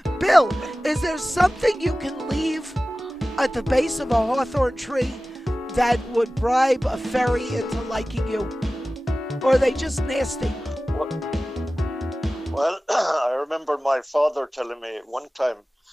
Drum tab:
CC |----------------|----------------|----------------|----------------|
HH |x-xxx-xxx-xxx-xx|x-xxx-xxx-xxx-xx|x-xxx-xxx-xxx-xx|x-xxx-xxx-xxx-xx|
SD |----o-------o---|----o-------o---|----o-------o---|----o-------oooo|
BD |o---o---o---o---|o---o---o---o---|o---o---o---o---|o---o---o---o---|

CC |x---------------|----------------|----------------|
HH |x-xxx-xxx-xxx-xx|x-xxx-xxx-xxx-xx|x-xxx-xxx-xxx-xx|
SD |----o-------o---|----o-------o---|----o-------o---|
BD |o---o---o---o---|o---o---o---o---|o---o---o---o---|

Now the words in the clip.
Bill, is there something you can leave at the base of a hawthorn tree that would bribe a fairy into liking you? Or are they just nasty? Well, I remember my father telling me one time